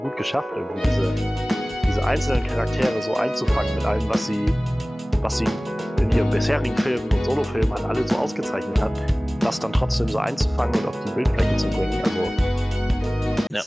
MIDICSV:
0, 0, Header, 1, 8, 480
1, 0, Start_track
1, 0, Key_signature, 5, "minor"
1, 0, Tempo, 659341
1, 616, Time_signature, 4, 2, 24, 8
1, 9807, End_track
2, 0, Start_track
2, 0, Title_t, "Violin section"
2, 0, Program_c, 0, 48
2, 604, Note_on_c, 0, 75, 106
2, 825, Note_off_c, 0, 75, 0
2, 854, Note_on_c, 0, 78, 93
2, 1546, Note_off_c, 0, 78, 0
2, 1579, Note_on_c, 0, 78, 84
2, 1793, Note_off_c, 0, 78, 0
2, 1807, Note_on_c, 0, 75, 88
2, 2502, Note_off_c, 0, 75, 0
2, 2541, Note_on_c, 0, 73, 112
2, 2755, Note_off_c, 0, 73, 0
2, 2776, Note_on_c, 0, 71, 79
2, 3606, Note_off_c, 0, 71, 0
2, 8283, Note_on_c, 0, 75, 107
2, 8505, Note_off_c, 0, 75, 0
2, 8531, Note_on_c, 0, 78, 89
2, 9224, Note_off_c, 0, 78, 0
2, 9257, Note_on_c, 0, 78, 81
2, 9473, Note_off_c, 0, 78, 0
2, 9486, Note_on_c, 0, 75, 93
2, 9807, Note_off_c, 0, 75, 0
2, 9807, End_track
3, 0, Start_track
3, 0, Title_t, "Upright piano"
3, 0, Program_c, 1, 0
3, 0, Control_c, 1, 64, 127
3, 0, Note_on_c, 1, 59, 77
3, 0, Note_on_c, 1, 63, 54
3, 0, Note_on_c, 1, 64, 64
3, 0, Note_on_c, 1, 68, 64
3, 33, Note_on_c, 1, 71, 73
3, 37, Note_on_c, 1, 66, 58
3, 130, Note_off_c, 1, 71, 0
3, 132, Note_off_c, 1, 66, 0
3, 133, Note_on_c, 1, 73, 73
3, 137, Note_off_c, 1, 68, 0
3, 137, Note_on_c, 1, 68, 61
3, 267, Note_off_c, 1, 73, 0
3, 269, Note_off_c, 1, 68, 0
3, 283, Note_on_c, 1, 71, 76
3, 287, Note_on_c, 1, 66, 57
3, 370, Note_on_c, 1, 70, 65
3, 373, Note_off_c, 1, 64, 0
3, 373, Note_on_c, 1, 64, 57
3, 375, Note_off_c, 1, 71, 0
3, 377, Note_off_c, 1, 66, 0
3, 505, Note_off_c, 1, 70, 0
3, 506, Note_off_c, 1, 64, 0
3, 507, Note_on_c, 1, 68, 65
3, 511, Note_off_c, 1, 63, 0
3, 511, Note_on_c, 1, 63, 52
3, 600, Note_off_c, 1, 59, 0
3, 600, Note_off_c, 1, 63, 0
3, 600, Note_on_c, 1, 59, 81
3, 611, Note_on_c, 1, 63, 76
3, 621, Note_on_c, 1, 66, 69
3, 624, Control_c, 1, 64, 0
3, 632, Note_on_c, 1, 70, 85
3, 739, Note_off_c, 1, 68, 0
3, 766, Control_c, 1, 64, 127
3, 1279, Note_off_c, 1, 59, 0
3, 1285, Note_off_c, 1, 63, 0
3, 1290, Note_off_c, 1, 66, 0
3, 1295, Note_off_c, 1, 70, 0
3, 1797, Note_on_c, 1, 59, 68
3, 1808, Note_on_c, 1, 63, 65
3, 1818, Note_on_c, 1, 66, 66
3, 1829, Note_on_c, 1, 70, 79
3, 2152, Note_off_c, 1, 59, 0
3, 2158, Note_off_c, 1, 63, 0
3, 2163, Note_off_c, 1, 66, 0
3, 2168, Note_off_c, 1, 70, 0
3, 2282, Note_on_c, 1, 59, 74
3, 2293, Note_on_c, 1, 63, 69
3, 2304, Note_on_c, 1, 66, 71
3, 2314, Note_on_c, 1, 71, 84
3, 2466, Note_off_c, 1, 59, 0
3, 2472, Note_off_c, 1, 63, 0
3, 2477, Note_off_c, 1, 66, 0
3, 2482, Note_off_c, 1, 71, 0
3, 2516, Note_on_c, 1, 59, 79
3, 2527, Note_on_c, 1, 63, 77
3, 2538, Note_on_c, 1, 64, 68
3, 2545, Control_c, 1, 64, 0
3, 2548, Note_on_c, 1, 68, 86
3, 2691, Control_c, 1, 64, 127
3, 3198, Note_off_c, 1, 59, 0
3, 3203, Note_off_c, 1, 63, 0
3, 3208, Note_off_c, 1, 64, 0
3, 3214, Note_off_c, 1, 68, 0
3, 3732, Note_on_c, 1, 68, 65
3, 3736, Note_on_c, 1, 63, 55
3, 3866, Note_off_c, 1, 68, 0
3, 3868, Note_off_c, 1, 63, 0
3, 3874, Note_on_c, 1, 71, 74
3, 3879, Note_on_c, 1, 66, 60
3, 3970, Note_off_c, 1, 71, 0
3, 3973, Note_off_c, 1, 66, 0
3, 3974, Note_on_c, 1, 73, 75
3, 3979, Note_on_c, 1, 68, 63
3, 4107, Note_off_c, 1, 73, 0
3, 4109, Note_off_c, 1, 68, 0
3, 4125, Note_on_c, 1, 71, 78
3, 4130, Note_on_c, 1, 66, 60
3, 4211, Note_on_c, 1, 70, 70
3, 4215, Note_on_c, 1, 64, 58
3, 4216, Note_off_c, 1, 71, 0
3, 4219, Note_off_c, 1, 66, 0
3, 4345, Note_off_c, 1, 70, 0
3, 4346, Note_on_c, 1, 68, 72
3, 4348, Note_off_c, 1, 64, 0
3, 4351, Note_on_c, 1, 63, 56
3, 4441, Note_off_c, 1, 63, 0
3, 4442, Note_on_c, 1, 59, 79
3, 4452, Note_on_c, 1, 63, 74
3, 4463, Note_on_c, 1, 66, 71
3, 4464, Control_c, 1, 64, 0
3, 4474, Note_on_c, 1, 70, 89
3, 4578, Note_off_c, 1, 68, 0
3, 4596, Control_c, 1, 64, 127
3, 5120, Note_off_c, 1, 59, 0
3, 5126, Note_off_c, 1, 63, 0
3, 5131, Note_off_c, 1, 66, 0
3, 5137, Note_off_c, 1, 70, 0
3, 5638, Note_on_c, 1, 59, 68
3, 5649, Note_on_c, 1, 63, 67
3, 5660, Note_on_c, 1, 66, 65
3, 5669, Note_on_c, 1, 70, 79
3, 5993, Note_off_c, 1, 59, 0
3, 5998, Note_off_c, 1, 63, 0
3, 6003, Note_off_c, 1, 66, 0
3, 6008, Note_off_c, 1, 70, 0
3, 6123, Note_on_c, 1, 59, 77
3, 6133, Note_on_c, 1, 63, 73
3, 6143, Note_on_c, 1, 66, 71
3, 6154, Note_on_c, 1, 71, 84
3, 6307, Note_off_c, 1, 59, 0
3, 6312, Note_off_c, 1, 63, 0
3, 6317, Note_off_c, 1, 66, 0
3, 6322, Note_off_c, 1, 71, 0
3, 6357, Note_on_c, 1, 59, 79
3, 6368, Note_on_c, 1, 63, 78
3, 6378, Note_on_c, 1, 64, 69
3, 6386, Control_c, 1, 64, 0
3, 6389, Note_on_c, 1, 68, 87
3, 6505, Control_c, 1, 64, 127
3, 7038, Note_off_c, 1, 59, 0
3, 7044, Note_off_c, 1, 63, 0
3, 7049, Note_off_c, 1, 64, 0
3, 7054, Note_off_c, 1, 68, 0
3, 7573, Note_on_c, 1, 68, 67
3, 7578, Note_on_c, 1, 63, 55
3, 7707, Note_off_c, 1, 68, 0
3, 7709, Note_off_c, 1, 63, 0
3, 7715, Note_on_c, 1, 71, 72
3, 7719, Note_on_c, 1, 66, 60
3, 7810, Note_off_c, 1, 71, 0
3, 7813, Note_off_c, 1, 66, 0
3, 7814, Note_on_c, 1, 73, 74
3, 7818, Note_on_c, 1, 68, 60
3, 7947, Note_off_c, 1, 73, 0
3, 7949, Note_off_c, 1, 68, 0
3, 7966, Note_on_c, 1, 71, 76
3, 7970, Note_on_c, 1, 66, 60
3, 8051, Note_on_c, 1, 70, 69
3, 8055, Note_on_c, 1, 64, 59
3, 8056, Note_off_c, 1, 71, 0
3, 8058, Note_off_c, 1, 66, 0
3, 8185, Note_off_c, 1, 70, 0
3, 8187, Note_off_c, 1, 64, 0
3, 8187, Note_on_c, 1, 68, 67
3, 8191, Note_on_c, 1, 63, 53
3, 8282, Note_off_c, 1, 63, 0
3, 8282, Note_on_c, 1, 59, 79
3, 8293, Note_on_c, 1, 63, 74
3, 8303, Note_on_c, 1, 66, 72
3, 8304, Control_c, 1, 64, 0
3, 8313, Note_on_c, 1, 70, 87
3, 8419, Note_off_c, 1, 68, 0
3, 8437, Control_c, 1, 64, 127
3, 8960, Note_off_c, 1, 59, 0
3, 8966, Note_off_c, 1, 63, 0
3, 8971, Note_off_c, 1, 66, 0
3, 8976, Note_off_c, 1, 70, 0
3, 9478, Note_on_c, 1, 59, 68
3, 9488, Note_on_c, 1, 63, 68
3, 9499, Note_on_c, 1, 66, 63
3, 9510, Note_on_c, 1, 70, 79
3, 9807, Note_off_c, 1, 59, 0
3, 9807, Note_off_c, 1, 63, 0
3, 9807, Note_off_c, 1, 66, 0
3, 9807, Note_off_c, 1, 70, 0
3, 9807, End_track
4, 0, Start_track
4, 0, Title_t, "String section"
4, 0, Program_c, 2, 48
4, 613, Note_on_c, 2, 56, 110
4, 613, Note_on_c, 2, 59, 117
4, 613, Note_on_c, 2, 63, 117
4, 806, Note_off_c, 2, 56, 0
4, 806, Note_off_c, 2, 59, 0
4, 806, Note_off_c, 2, 63, 0
4, 986, Note_on_c, 2, 59, 78
4, 986, Note_on_c, 2, 63, 88
4, 987, Note_on_c, 2, 66, 87
4, 1070, Note_off_c, 2, 59, 0
4, 1070, Note_off_c, 2, 63, 0
4, 1071, Note_off_c, 2, 66, 0
4, 1101, Note_on_c, 2, 59, 80
4, 1101, Note_on_c, 2, 63, 87
4, 1101, Note_on_c, 2, 68, 99
4, 1291, Note_off_c, 2, 59, 0
4, 1291, Note_off_c, 2, 63, 0
4, 1291, Note_off_c, 2, 68, 0
4, 1342, Note_on_c, 2, 66, 86
4, 1342, Note_on_c, 2, 71, 93
4, 1343, Note_on_c, 2, 68, 82
4, 1532, Note_off_c, 2, 66, 0
4, 1532, Note_off_c, 2, 68, 0
4, 1532, Note_off_c, 2, 71, 0
4, 1716, Note_on_c, 2, 59, 76
4, 1716, Note_on_c, 2, 63, 78
4, 1716, Note_on_c, 2, 68, 81
4, 1796, Note_off_c, 2, 59, 0
4, 1796, Note_off_c, 2, 63, 0
4, 1796, Note_off_c, 2, 68, 0
4, 1959, Note_on_c, 2, 59, 81
4, 1959, Note_on_c, 2, 63, 75
4, 1959, Note_on_c, 2, 66, 95
4, 2038, Note_off_c, 2, 59, 0
4, 2038, Note_off_c, 2, 63, 0
4, 2038, Note_off_c, 2, 66, 0
4, 4453, Note_on_c, 2, 63, 127
4, 4454, Note_on_c, 2, 56, 115
4, 4454, Note_on_c, 2, 59, 120
4, 4646, Note_off_c, 2, 63, 0
4, 4647, Note_off_c, 2, 56, 0
4, 4647, Note_off_c, 2, 59, 0
4, 4838, Note_on_c, 2, 59, 83
4, 4838, Note_on_c, 2, 66, 94
4, 4839, Note_on_c, 2, 63, 84
4, 4918, Note_off_c, 2, 59, 0
4, 4918, Note_off_c, 2, 63, 0
4, 4918, Note_off_c, 2, 66, 0
4, 4942, Note_on_c, 2, 59, 89
4, 4943, Note_on_c, 2, 63, 93
4, 4943, Note_on_c, 2, 68, 100
4, 5132, Note_off_c, 2, 59, 0
4, 5132, Note_off_c, 2, 63, 0
4, 5132, Note_off_c, 2, 68, 0
4, 5183, Note_on_c, 2, 71, 97
4, 5184, Note_on_c, 2, 66, 92
4, 5184, Note_on_c, 2, 68, 87
4, 5372, Note_off_c, 2, 68, 0
4, 5372, Note_off_c, 2, 71, 0
4, 5373, Note_off_c, 2, 66, 0
4, 5544, Note_on_c, 2, 63, 73
4, 5545, Note_on_c, 2, 59, 73
4, 5545, Note_on_c, 2, 68, 87
4, 5629, Note_off_c, 2, 63, 0
4, 5630, Note_off_c, 2, 59, 0
4, 5630, Note_off_c, 2, 68, 0
4, 5795, Note_on_c, 2, 59, 78
4, 5795, Note_on_c, 2, 63, 79
4, 5795, Note_on_c, 2, 66, 88
4, 5875, Note_off_c, 2, 59, 0
4, 5875, Note_off_c, 2, 63, 0
4, 5875, Note_off_c, 2, 66, 0
4, 8292, Note_on_c, 2, 59, 109
4, 8293, Note_on_c, 2, 56, 112
4, 8293, Note_on_c, 2, 63, 117
4, 8486, Note_off_c, 2, 56, 0
4, 8486, Note_off_c, 2, 59, 0
4, 8486, Note_off_c, 2, 63, 0
4, 8666, Note_on_c, 2, 59, 80
4, 8666, Note_on_c, 2, 63, 88
4, 8666, Note_on_c, 2, 66, 90
4, 8750, Note_off_c, 2, 59, 0
4, 8750, Note_off_c, 2, 63, 0
4, 8750, Note_off_c, 2, 66, 0
4, 8780, Note_on_c, 2, 63, 88
4, 8781, Note_on_c, 2, 59, 84
4, 8781, Note_on_c, 2, 68, 97
4, 8970, Note_off_c, 2, 63, 0
4, 8971, Note_off_c, 2, 59, 0
4, 8971, Note_off_c, 2, 68, 0
4, 9023, Note_on_c, 2, 66, 85
4, 9023, Note_on_c, 2, 68, 80
4, 9023, Note_on_c, 2, 71, 93
4, 9212, Note_off_c, 2, 66, 0
4, 9212, Note_off_c, 2, 68, 0
4, 9212, Note_off_c, 2, 71, 0
4, 9396, Note_on_c, 2, 63, 78
4, 9396, Note_on_c, 2, 68, 83
4, 9397, Note_on_c, 2, 59, 77
4, 9476, Note_off_c, 2, 63, 0
4, 9476, Note_off_c, 2, 68, 0
4, 9477, Note_off_c, 2, 59, 0
4, 9639, Note_on_c, 2, 59, 82
4, 9640, Note_on_c, 2, 63, 75
4, 9640, Note_on_c, 2, 66, 95
4, 9718, Note_off_c, 2, 59, 0
4, 9718, Note_off_c, 2, 66, 0
4, 9719, Note_off_c, 2, 63, 0
4, 9807, End_track
5, 0, Start_track
5, 0, Title_t, "Analog synth pad"
5, 0, Program_c, 3, 89
5, 623, Note_on_c, 3, 66, 82
5, 624, Note_on_c, 3, 56, 91
5, 624, Note_on_c, 3, 59, 94
5, 624, Note_on_c, 3, 63, 79
5, 2520, Note_off_c, 3, 66, 0
5, 2521, Note_off_c, 3, 59, 0
5, 2521, Note_off_c, 3, 63, 0
5, 2540, Note_on_c, 3, 49, 93
5, 2541, Note_on_c, 3, 52, 98
5, 2541, Note_on_c, 3, 59, 74
5, 4439, Note_off_c, 3, 49, 0
5, 4439, Note_off_c, 3, 52, 0
5, 4439, Note_off_c, 3, 59, 0
5, 4451, Note_on_c, 3, 63, 73
5, 4451, Note_on_c, 3, 66, 73
5, 4452, Note_on_c, 3, 59, 97
5, 6354, Note_off_c, 3, 59, 0
5, 6354, Note_off_c, 3, 63, 0
5, 6354, Note_off_c, 3, 66, 0
5, 6378, Note_on_c, 3, 49, 89
5, 6378, Note_on_c, 3, 52, 95
5, 6378, Note_on_c, 3, 59, 79
5, 8270, Note_off_c, 3, 56, 0
5, 8278, Note_off_c, 3, 49, 0
5, 8278, Note_off_c, 3, 52, 0
5, 8278, Note_off_c, 3, 59, 0
5, 8302, Note_on_c, 3, 66, 79
5, 8303, Note_on_c, 3, 56, 87
5, 8303, Note_on_c, 3, 63, 77
5, 8304, Note_on_c, 3, 59, 94
5, 9807, Note_off_c, 3, 56, 0
5, 9807, Note_off_c, 3, 59, 0
5, 9807, Note_off_c, 3, 63, 0
5, 9807, Note_off_c, 3, 66, 0
5, 9807, End_track
6, 0, Start_track
6, 0, Title_t, "Upright bass"
6, 0, Program_c, 4, 32
6, 618, Note_on_c, 4, 32, 108
6, 1020, Note_off_c, 4, 32, 0
6, 1340, Note_on_c, 4, 30, 95
6, 1821, Note_off_c, 4, 30, 0
6, 1821, Note_on_c, 4, 32, 91
6, 2020, Note_off_c, 4, 32, 0
6, 2538, Note_on_c, 4, 37, 111
6, 2939, Note_off_c, 4, 37, 0
6, 3260, Note_on_c, 4, 35, 93
6, 3459, Note_off_c, 4, 35, 0
6, 3739, Note_on_c, 4, 37, 101
6, 3939, Note_off_c, 4, 37, 0
6, 4357, Note_on_c, 4, 31, 93
6, 4441, Note_off_c, 4, 31, 0
6, 4457, Note_on_c, 4, 32, 109
6, 4859, Note_off_c, 4, 32, 0
6, 5180, Note_on_c, 4, 30, 94
6, 5661, Note_off_c, 4, 30, 0
6, 5661, Note_on_c, 4, 32, 90
6, 5860, Note_off_c, 4, 32, 0
6, 6379, Note_on_c, 4, 37, 107
6, 6780, Note_off_c, 4, 37, 0
6, 7101, Note_on_c, 4, 35, 93
6, 7300, Note_off_c, 4, 35, 0
6, 7579, Note_on_c, 4, 37, 100
6, 7779, Note_off_c, 4, 37, 0
6, 8197, Note_on_c, 4, 31, 91
6, 8281, Note_off_c, 4, 31, 0
6, 8299, Note_on_c, 4, 32, 105
6, 8700, Note_off_c, 4, 32, 0
6, 9020, Note_on_c, 4, 30, 92
6, 9500, Note_off_c, 4, 30, 0
6, 9500, Note_on_c, 4, 32, 91
6, 9699, Note_off_c, 4, 32, 0
6, 9807, End_track
7, 0, Start_track
7, 0, Title_t, "Muted upright bass strokes"
7, 1241, Note_on_c, 9, 29, 47
7, 1314, Note_off_c, 9, 29, 0
7, 5083, Note_on_c, 9, 29, 47
7, 5155, Note_off_c, 9, 29, 0
7, 8919, Note_on_c, 9, 29, 47
7, 8992, Note_off_c, 9, 29, 0
7, 9807, End_track
8, 0, Start_track
8, 0, Title_t, "Drums"
8, 615, Note_on_c, 9, 36, 127
8, 615, Note_on_c, 9, 42, 103
8, 687, Note_off_c, 9, 36, 0
8, 687, Note_off_c, 9, 42, 0
8, 756, Note_on_c, 9, 42, 52
8, 828, Note_off_c, 9, 42, 0
8, 850, Note_on_c, 9, 42, 84
8, 923, Note_off_c, 9, 42, 0
8, 996, Note_on_c, 9, 42, 59
8, 1069, Note_off_c, 9, 42, 0
8, 1094, Note_on_c, 9, 39, 96
8, 1097, Note_on_c, 9, 38, 121
8, 1167, Note_off_c, 9, 39, 0
8, 1170, Note_off_c, 9, 38, 0
8, 1232, Note_on_c, 9, 42, 50
8, 1305, Note_off_c, 9, 42, 0
8, 1337, Note_on_c, 9, 36, 96
8, 1337, Note_on_c, 9, 42, 70
8, 1410, Note_off_c, 9, 36, 0
8, 1410, Note_off_c, 9, 42, 0
8, 1473, Note_on_c, 9, 42, 63
8, 1546, Note_off_c, 9, 42, 0
8, 1574, Note_on_c, 9, 42, 84
8, 1647, Note_off_c, 9, 42, 0
8, 1711, Note_on_c, 9, 36, 101
8, 1713, Note_on_c, 9, 42, 58
8, 1783, Note_off_c, 9, 36, 0
8, 1786, Note_off_c, 9, 42, 0
8, 1811, Note_on_c, 9, 42, 72
8, 1884, Note_off_c, 9, 42, 0
8, 1943, Note_on_c, 9, 42, 55
8, 2015, Note_off_c, 9, 42, 0
8, 2059, Note_on_c, 9, 39, 106
8, 2062, Note_on_c, 9, 38, 124
8, 2132, Note_off_c, 9, 39, 0
8, 2135, Note_off_c, 9, 38, 0
8, 2195, Note_on_c, 9, 42, 53
8, 2268, Note_off_c, 9, 42, 0
8, 2294, Note_on_c, 9, 42, 76
8, 2367, Note_off_c, 9, 42, 0
8, 2430, Note_on_c, 9, 42, 50
8, 2502, Note_off_c, 9, 42, 0
8, 2534, Note_on_c, 9, 42, 100
8, 2535, Note_on_c, 9, 36, 124
8, 2607, Note_off_c, 9, 36, 0
8, 2607, Note_off_c, 9, 42, 0
8, 2675, Note_on_c, 9, 42, 53
8, 2748, Note_off_c, 9, 42, 0
8, 2769, Note_on_c, 9, 42, 82
8, 2841, Note_off_c, 9, 42, 0
8, 2915, Note_on_c, 9, 42, 57
8, 2988, Note_off_c, 9, 42, 0
8, 3014, Note_on_c, 9, 39, 96
8, 3018, Note_on_c, 9, 38, 121
8, 3087, Note_off_c, 9, 39, 0
8, 3090, Note_off_c, 9, 38, 0
8, 3153, Note_on_c, 9, 42, 53
8, 3226, Note_off_c, 9, 42, 0
8, 3257, Note_on_c, 9, 36, 96
8, 3257, Note_on_c, 9, 42, 70
8, 3330, Note_off_c, 9, 36, 0
8, 3330, Note_off_c, 9, 42, 0
8, 3394, Note_on_c, 9, 42, 61
8, 3466, Note_off_c, 9, 42, 0
8, 3494, Note_on_c, 9, 42, 84
8, 3567, Note_off_c, 9, 42, 0
8, 3634, Note_on_c, 9, 42, 61
8, 3706, Note_off_c, 9, 42, 0
8, 3731, Note_on_c, 9, 42, 75
8, 3736, Note_on_c, 9, 36, 91
8, 3804, Note_off_c, 9, 42, 0
8, 3809, Note_off_c, 9, 36, 0
8, 3863, Note_on_c, 9, 42, 55
8, 3936, Note_off_c, 9, 42, 0
8, 3979, Note_on_c, 9, 39, 99
8, 3983, Note_on_c, 9, 38, 126
8, 4052, Note_off_c, 9, 39, 0
8, 4055, Note_off_c, 9, 38, 0
8, 4115, Note_on_c, 9, 42, 53
8, 4188, Note_off_c, 9, 42, 0
8, 4215, Note_on_c, 9, 42, 75
8, 4219, Note_on_c, 9, 38, 39
8, 4288, Note_off_c, 9, 42, 0
8, 4292, Note_off_c, 9, 38, 0
8, 4351, Note_on_c, 9, 42, 51
8, 4354, Note_on_c, 9, 36, 92
8, 4423, Note_off_c, 9, 42, 0
8, 4427, Note_off_c, 9, 36, 0
8, 4455, Note_on_c, 9, 36, 122
8, 4455, Note_on_c, 9, 42, 101
8, 4528, Note_off_c, 9, 36, 0
8, 4528, Note_off_c, 9, 42, 0
8, 4596, Note_on_c, 9, 42, 53
8, 4669, Note_off_c, 9, 42, 0
8, 4691, Note_on_c, 9, 42, 85
8, 4763, Note_off_c, 9, 42, 0
8, 4837, Note_on_c, 9, 42, 56
8, 4909, Note_off_c, 9, 42, 0
8, 4936, Note_on_c, 9, 39, 97
8, 4939, Note_on_c, 9, 38, 117
8, 5008, Note_off_c, 9, 39, 0
8, 5012, Note_off_c, 9, 38, 0
8, 5074, Note_on_c, 9, 42, 53
8, 5147, Note_off_c, 9, 42, 0
8, 5177, Note_on_c, 9, 36, 94
8, 5177, Note_on_c, 9, 42, 71
8, 5250, Note_off_c, 9, 36, 0
8, 5250, Note_off_c, 9, 42, 0
8, 5315, Note_on_c, 9, 42, 63
8, 5388, Note_off_c, 9, 42, 0
8, 5416, Note_on_c, 9, 42, 83
8, 5489, Note_off_c, 9, 42, 0
8, 5552, Note_on_c, 9, 36, 98
8, 5555, Note_on_c, 9, 42, 59
8, 5624, Note_off_c, 9, 36, 0
8, 5628, Note_off_c, 9, 42, 0
8, 5653, Note_on_c, 9, 42, 74
8, 5725, Note_off_c, 9, 42, 0
8, 5784, Note_on_c, 9, 42, 57
8, 5857, Note_off_c, 9, 42, 0
8, 5900, Note_on_c, 9, 39, 102
8, 5904, Note_on_c, 9, 38, 127
8, 5973, Note_off_c, 9, 39, 0
8, 5977, Note_off_c, 9, 38, 0
8, 6037, Note_on_c, 9, 42, 53
8, 6110, Note_off_c, 9, 42, 0
8, 6136, Note_on_c, 9, 42, 76
8, 6209, Note_off_c, 9, 42, 0
8, 6272, Note_on_c, 9, 42, 51
8, 6345, Note_off_c, 9, 42, 0
8, 6376, Note_on_c, 9, 36, 124
8, 6377, Note_on_c, 9, 42, 101
8, 6449, Note_off_c, 9, 36, 0
8, 6450, Note_off_c, 9, 42, 0
8, 6517, Note_on_c, 9, 42, 51
8, 6590, Note_off_c, 9, 42, 0
8, 6611, Note_on_c, 9, 42, 81
8, 6620, Note_on_c, 9, 36, 105
8, 6684, Note_off_c, 9, 42, 0
8, 6692, Note_off_c, 9, 36, 0
8, 6756, Note_on_c, 9, 42, 59
8, 6829, Note_off_c, 9, 42, 0
8, 6856, Note_on_c, 9, 39, 95
8, 6860, Note_on_c, 9, 38, 124
8, 6929, Note_off_c, 9, 39, 0
8, 6932, Note_off_c, 9, 38, 0
8, 6994, Note_on_c, 9, 42, 53
8, 7067, Note_off_c, 9, 42, 0
8, 7098, Note_on_c, 9, 36, 96
8, 7098, Note_on_c, 9, 42, 71
8, 7171, Note_off_c, 9, 36, 0
8, 7171, Note_off_c, 9, 42, 0
8, 7236, Note_on_c, 9, 42, 62
8, 7309, Note_off_c, 9, 42, 0
8, 7337, Note_on_c, 9, 42, 84
8, 7410, Note_off_c, 9, 42, 0
8, 7476, Note_on_c, 9, 42, 60
8, 7549, Note_off_c, 9, 42, 0
8, 7572, Note_on_c, 9, 42, 76
8, 7576, Note_on_c, 9, 36, 92
8, 7645, Note_off_c, 9, 42, 0
8, 7649, Note_off_c, 9, 36, 0
8, 7704, Note_on_c, 9, 42, 55
8, 7777, Note_off_c, 9, 42, 0
8, 7820, Note_on_c, 9, 39, 104
8, 7824, Note_on_c, 9, 38, 127
8, 7893, Note_off_c, 9, 39, 0
8, 7896, Note_off_c, 9, 38, 0
8, 7957, Note_on_c, 9, 42, 55
8, 8030, Note_off_c, 9, 42, 0
8, 8057, Note_on_c, 9, 42, 74
8, 8129, Note_off_c, 9, 42, 0
8, 8191, Note_on_c, 9, 42, 50
8, 8195, Note_on_c, 9, 36, 92
8, 8264, Note_off_c, 9, 42, 0
8, 8268, Note_off_c, 9, 36, 0
8, 8295, Note_on_c, 9, 36, 123
8, 8296, Note_on_c, 9, 42, 99
8, 8368, Note_off_c, 9, 36, 0
8, 8368, Note_off_c, 9, 42, 0
8, 8437, Note_on_c, 9, 42, 52
8, 8510, Note_off_c, 9, 42, 0
8, 8530, Note_on_c, 9, 42, 83
8, 8603, Note_off_c, 9, 42, 0
8, 8676, Note_on_c, 9, 42, 60
8, 8749, Note_off_c, 9, 42, 0
8, 8775, Note_on_c, 9, 39, 95
8, 8779, Note_on_c, 9, 38, 119
8, 8848, Note_off_c, 9, 39, 0
8, 8852, Note_off_c, 9, 38, 0
8, 8914, Note_on_c, 9, 42, 52
8, 8987, Note_off_c, 9, 42, 0
8, 9017, Note_on_c, 9, 36, 95
8, 9017, Note_on_c, 9, 42, 68
8, 9090, Note_off_c, 9, 36, 0
8, 9090, Note_off_c, 9, 42, 0
8, 9154, Note_on_c, 9, 42, 61
8, 9227, Note_off_c, 9, 42, 0
8, 9255, Note_on_c, 9, 42, 83
8, 9328, Note_off_c, 9, 42, 0
8, 9391, Note_on_c, 9, 36, 96
8, 9394, Note_on_c, 9, 42, 62
8, 9464, Note_off_c, 9, 36, 0
8, 9466, Note_off_c, 9, 42, 0
8, 9492, Note_on_c, 9, 42, 74
8, 9565, Note_off_c, 9, 42, 0
8, 9624, Note_on_c, 9, 42, 58
8, 9697, Note_off_c, 9, 42, 0
8, 9740, Note_on_c, 9, 39, 101
8, 9743, Note_on_c, 9, 38, 123
8, 9807, Note_off_c, 9, 38, 0
8, 9807, Note_off_c, 9, 39, 0
8, 9807, End_track
0, 0, End_of_file